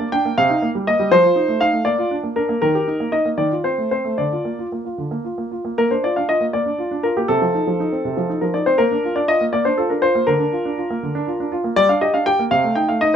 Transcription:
grand piano
0.00 A#3
0.12 D4 G5
0.25 A#3
0.38 C3 F5
0.50 D#4
0.62 A#3
0.75 G3
0.87 A#3 D#5
1.00 G3
1.11 F3 C5
1.24 F4
1.36 D#4
1.48 A3
1.61 D#4 F5
1.73 A3
1.85 A#3 D5
1.98 F4
2.11 D4
2.23 A#3
2.36 D4 A#4
2.49 A#3
2.62 D#3 A#4
2.75 G4
2.88 D#4
3.00 A#3
3.12 D#4 D#5
3.25 A#3
3.38 D#3 D5
3.51 F4
3.64 C4 C5
3.78 A3
3.91 C4 C5
4.05 A3
4.18 D3 D5
4.32 F4
4.45 A#3
4.59 F4
4.72 A#3
4.85 F4
4.98 D3
5.11 A#3
5.25 F4
5.38 A#3
5.51 F4
5.65 A#3
5.78 A#3 A#4
5.91 D4 C5
6.04 F4 D5
6.16 D4 F5
6.29 F4 D#5
6.41 A#3
6.53 A#3 D5
6.66 D4
6.78 F4
6.91 D4
7.03 F4 A#4
7.17 A#3 G4
7.28 C3 A4
7.42 F3
7.55 D#4
7.67 F3
7.80 D#4
7.92 C4
8.05 C3
8.17 F3
8.30 D#4
8.41 F3 A#4
8.54 D#4 D5
8.66 C4 C5
8.78 A#3 A#4
8.91 D4
9.04 F4
9.16 D4 D5
9.28 F4 D#5
9.41 A#3
9.53 A#3 D5
9.65 D4 C5
9.78 F4 A4
9.89 D4 A#4
10.02 F4 C5
10.15 A#3
10.27 D3 A#4
10.40 D4
10.52 F4
10.65 D4
10.78 F4
10.90 A#3
11.03 D3
11.15 D4
11.27 F4
11.40 D4
11.52 F4
11.64 A#3
11.76 G3 D5
11.89 D4 F5
12.01 G4 D#5
12.14 D4 F5
12.26 G4 G5
12.39 A#3
12.51 C3 F5
12.64 A3
12.75 D#4 G5
12.89 A3 F5
13.01 D#4 D#5

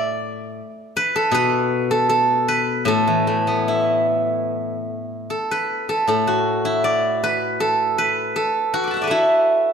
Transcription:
guzheng
Already playing: A2 D5 E5 F#5
0.97 B4
1.16 A4
1.31 B2 B4
1.91 A4
2.09 A4
2.48 B4
2.85 A2 A4
3.07 E3
3.27 A3
3.47 B3
3.68 E4
5.30 A4
5.51 B4
5.89 A4
6.08 A2 A4
6.27 F#4
6.65 E4
6.84 D5
7.24 B4
7.60 A4
7.98 B4
8.36 A4
8.74 F#4
8.84 B5 D6
8.91 F#5 A5
8.97 E5
9.01 B4 D5
9.07 E4 F#4 A4

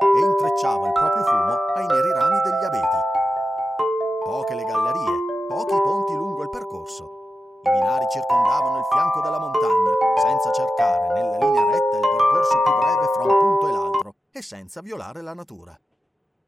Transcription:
celesta
0.01 G4 B5
0.22 D5
0.43 F5
0.64 G5
0.85 F5
0.96 E6
1.06 D5
1.27 F5 D6
1.48 D5
1.69 F5
1.90 C5 E6
2.10 E5
2.21 E6
2.32 G5
2.52 E5
2.73 G5
2.83 A5
2.94 E5
3.15 G5
3.36 E5
3.58 G5
3.79 A4 C6
4.01 E5
4.22 A5
4.43 E5
4.64 A5
4.75 D6
4.86 E5
5.07 F4 C6
5.29 D5
5.51 D5 A5
5.67 G4 D5 G5
5.72 B5
7.66 C5 G5
7.82 A5
7.98 E5
8.29 F5 B5
8.45 C6
8.61 E5
8.92 G5 D6
9.23 E5
9.54 A4 C6
9.70 B5
9.86 C5
10.01 G5
10.17 D5 A5
10.48 C5
10.79 F5
11.10 C5
11.42 G#4 G#5
11.57 A#5
11.73 C5
12.03 D5 C6
12.20 D6
12.35 C5
12.51 A#5
12.66 F#5 C6
12.82 A#5
12.98 C5
13.25 G4 D5 G5
13.30 B5
13.94 C6

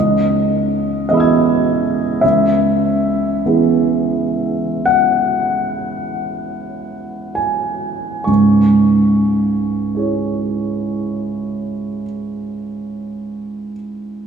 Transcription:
grand piano
Already playing: C#2 D#5
1.09 E3 B3 E4 G#4 D#5 E5
1.14 B5 E6
1.20 G#6
2.21 C#2 E5
3.45 E3 B3 E4 G#4
4.86 F#5
7.35 G#5
8.24 C#2 G#2 C#6
9.95 E4 G#4 C#5

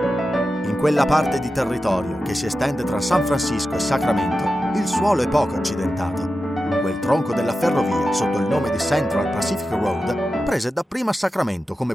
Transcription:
grand piano
Already playing: B1 B3 D4 A4 B4 C#5
0.03 F#3 B3 D4 C#5
0.19 E5
0.33 F#3 B3 D4 D5
0.66 B3 D4
0.97 F#3 B3 D4 E5
1.12 G5
1.22 C#2
1.26 F#5
1.60 A#3 E4
1.90 F#3 A#3 E4
2.21 D2
2.52 B3 D4
2.83 F#3 B3 D4
3.12 D2 D5
3.43 A3 D4
3.72 F#3 A3 D4 E5
4.02 F#3 A3 D4 F#5
4.18 A5
4.31 A3 D4 G5
4.46 A5
4.62 F#3 A3 D4 G5
4.93 E2 A5
5.24 A3 C#4
5.55 G3 A3 C#4
5.84 F#2
6.13 A3 D4
6.43 A3 D4
6.56 F#5
6.66 G2
6.72 D5
7.02 B3 D4
7.33 G3 B3 D4 E5
7.63 G3 B3 D4 F#5
7.77 G5
7.91 B3 D4 B5
8.06 A5
8.22 G3 B3 D4 G5
8.51 E2 C#5
8.66 D5
8.80 B3 E4 E5
8.95 C#5
9.11 G3 B3 E4 D5
9.25 F#5
9.40 E2 E5
9.72 A#3 F#4 F#5
9.86 G5
10.02 F#3 A#3 F#4 F#5
10.18 D5
10.33 D2 E5

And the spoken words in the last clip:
In quella parte di territorio che si estende tra San Francisco e Sacramento, il suolo è poco accidentato. Quel tronco della ferrovia, sotto il nome di Central Pacific Road, prese dapprima Sacramento come